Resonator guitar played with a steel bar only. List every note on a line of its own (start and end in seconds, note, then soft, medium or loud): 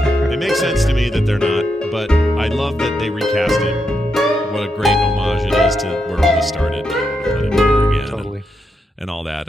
0.00 0.50 F5 medium
0.49 1.12 C#5 medium
3.21 3.48 C5 medium
3.49 4.12 C#5 medium
4.16 4.85 D#5 medium
4.85 5.54 G#5 loud
5.52 6.22 F5 medium
6.23 6.85 D#5 medium
6.90 7.39 C5 medium
7.58 7.95 G#4 medium